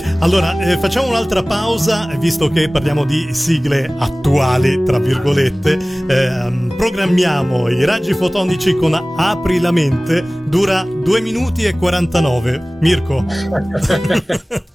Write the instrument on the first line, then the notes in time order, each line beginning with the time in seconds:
steel-string acoustic guitar
0.03 E2 E3 G3 D4 E4
0.40 G4
0.76 D4
1.10 F#4
1.46 B2 E4
1.80 E3
2.16 G3
2.50 E3
2.84 B2 D#4
3.22 B3
3.57 B3
3.89 E4
4.24 F#2 F#4
4.60 F#3
4.93 A2 D#4
5.30 G2
5.64 F#3 F#4
6.02 C4
6.36 C4
6.71 B4
7.05 F#3 A4
7.41 C4
7.78 F#4
8.12 C4 A4
8.48 B2 E3 B3 F#4
8.83 E4
9.19 E4
9.56 B3
9.91 B2 D#4
10.30 B3
10.66 F#4
11.02 D#4
11.37 E2
11.73 B3
12.14 G4
12.47 E4
12.83 E2 G4
13.19 G3
13.89 G3 B4